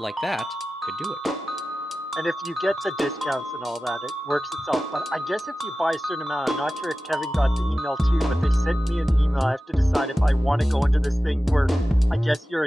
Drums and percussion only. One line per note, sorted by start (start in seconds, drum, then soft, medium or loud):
0.39 closed hi-hat medium
0.61 closed hi-hat medium
1.04 closed hi-hat medium
1.25 snare loud
1.25 clap medium
1.25 closed hi-hat medium
1.58 closed hi-hat medium
1.91 closed hi-hat medium
2.13 closed hi-hat medium
2.45 closed hi-hat medium
2.99 snare loud
2.99 clap loud
2.99 closed hi-hat medium
3.21 closed hi-hat medium
3.32 closed hi-hat medium
3.65 open hi-hat medium
3.75 closed hi-hat medium
3.87 closed hi-hat medium
4.09 closed hi-hat medium
4.52 closed hi-hat medium
4.73 snare loud
4.73 clap medium
4.73 closed hi-hat medium
5.06 closed hi-hat medium
5.39 closed hi-hat medium
5.61 closed hi-hat medium
5.93 closed hi-hat medium
6.47 snare loud
6.47 clap medium
6.47 closed hi-hat medium
6.69 closed hi-hat medium
6.76 closed hi-hat medium
6.84 closed hi-hat medium
6.91 closed hi-hat medium
6.98 closed hi-hat soft
7.05 closed hi-hat soft
7.13 closed hi-hat medium
7.23 closed hi-hat medium
7.34 kick loud
7.34 closed hi-hat medium
7.56 closed hi-hat medium
8.00 kick medium
8.00 closed hi-hat medium
8.21 snare loud
8.21 clap medium
8.21 closed hi-hat medium
8.43 kick loud
8.54 closed hi-hat medium
8.87 closed hi-hat medium
9.08 kick loud
9.08 closed hi-hat medium
9.41 closed hi-hat medium
9.74 kick medium
9.95 snare loud
9.95 clap medium
9.95 closed hi-hat medium
10.17 kick loud
10.17 closed hi-hat medium
10.28 closed hi-hat medium
10.61 open hi-hat medium
10.71 closed hi-hat medium
10.82 kick loud
10.82 closed hi-hat medium
11.04 closed hi-hat medium
11.48 kick medium
11.48 closed hi-hat medium
11.69 snare loud
11.69 clap loud
11.69 closed hi-hat medium
11.91 kick loud
12.02 closed hi-hat medium
12.35 closed hi-hat medium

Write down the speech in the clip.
like that, could do it. And if you get the discounts and all that, it works itself. But I guess if you buy a certain amount, I'm not sure if Kevin got the email too, but they sent me an email. I have to decide if I want to go into this thing where I guess you're